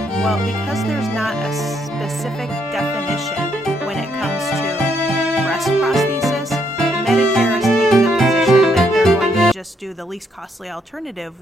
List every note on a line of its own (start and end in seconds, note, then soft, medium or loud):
0.10 0.62 G2 medium
0.10 0.26 G4 medium
0.10 0.27 A#4 medium
0.10 0.38 G5 medium
0.24 0.40 E4 medium
0.24 0.41 G4 medium
0.39 0.55 G4 soft
0.39 0.56 A#4 medium
0.39 0.69 F5 medium
0.53 0.68 E4 soft
0.53 0.68 G4 medium
0.68 1.22 A2 medium
0.68 0.85 E4 soft
0.68 0.86 G4 soft
0.68 0.78 E5 medium
0.76 0.86 F5 medium
0.83 1.00 C#4 soft
0.83 1.00 A4 soft
0.83 0.94 E5 medium
0.93 1.02 F5 medium
0.98 1.15 E4 soft
0.98 1.15 G4 soft
0.98 1.29 E5 medium
1.13 1.29 C#4 soft
1.13 1.27 A4 soft
1.28 1.83 D3 medium
1.28 1.45 A3 medium
1.28 1.45 F4 medium
1.28 1.89 D5 medium
1.44 1.61 D4 soft
1.44 1.60 A4 soft
1.59 1.75 A3 soft
1.59 1.75 F4 soft
1.74 1.89 D4 soft
1.74 1.88 A4 soft
1.89 2.43 D3 medium
1.89 2.06 A3 soft
1.89 2.06 F4 soft
2.04 2.21 D4 soft
2.04 2.20 A4 soft
2.19 2.36 A3 soft
2.19 2.36 F4 soft
2.35 2.49 D4 medium
2.35 2.49 A4 soft
2.49 2.58 D3 medium
2.49 3.33 D4 medium
2.49 2.57 F5 medium
2.49 3.67 F5 medium
2.78 2.87 D3 medium
2.78 2.86 F5 medium
3.07 3.16 D3 medium
3.07 3.15 F5 medium
3.36 3.45 D3 medium
3.36 3.43 F4 medium
3.36 3.44 F5 medium
3.52 3.58 A4 medium
3.65 3.74 D3 medium
3.65 3.71 G4 medium
3.65 5.93 E5 loud
3.65 3.73 G5 medium
3.80 3.86 D4 medium
3.94 4.02 D3 medium
3.94 4.08 A#3 medium
3.94 4.02 G5 medium
4.09 4.25 C4 medium
4.22 4.31 D3 medium
4.22 4.79 D4 medium
4.22 4.30 G5 medium
4.51 4.59 D3 medium
4.51 4.59 G5 medium
4.80 4.88 C#3 medium
4.80 5.54 E4 loud
4.80 4.88 G5 medium
5.09 5.17 C#3 medium
5.09 5.17 G5 medium
5.37 5.45 C#3 medium
5.37 5.45 G5 medium
5.52 5.67 F4 medium
5.65 5.74 C#3 medium
5.65 5.94 G4 loud
5.65 5.73 G5 medium
5.93 6.02 D3 medium
5.93 6.02 A4 loud
5.93 6.49 D5 loud
5.93 6.01 F5 medium
6.22 6.30 D3 medium
6.22 6.31 C4 loud
6.22 6.30 F5 medium
6.50 6.58 D3 medium
6.50 6.58 D4 medium
6.50 7.06 F5 medium
6.50 6.59 F5 medium
6.78 6.87 D3 medium
6.78 6.92 E4 loud
6.78 6.87 F5 medium
6.93 6.99 F4 loud
7.06 7.15 A#2 medium
7.06 7.34 G4 loud
7.06 7.62 E5 loud
7.06 7.15 G5 medium
7.35 7.43 A#2 medium
7.35 7.41 F4 loud
7.35 7.43 G5 medium
7.50 7.62 F4 loud
7.63 7.71 A#2 medium
7.63 7.93 A4 loud
7.63 8.18 D5 loud
7.63 7.71 G5 medium
7.91 7.99 A#2 medium
7.91 8.07 G4 loud
7.91 7.99 G5 medium
8.06 8.20 F4 loud
8.19 8.28 C3 loud
8.19 8.47 E4 loud
8.19 8.75 C5 loud
8.19 8.27 G5 medium
8.47 8.56 C3 loud
8.47 8.65 G4 loud
8.47 8.55 G5 medium
8.63 8.76 E4 loud
8.76 8.84 F2 medium
8.76 8.82 F4 loud
8.76 9.36 A4 medium
8.76 8.85 F5 medium
8.92 9.05 A4 loud
9.04 9.12 F2 loud
9.04 9.11 G4 loud
9.04 9.13 F5 medium
9.21 9.26 F4 loud
9.33 9.52 A2 medium
9.33 9.51 F4 loud
9.33 9.52 C5 loud
9.33 9.52 F5 medium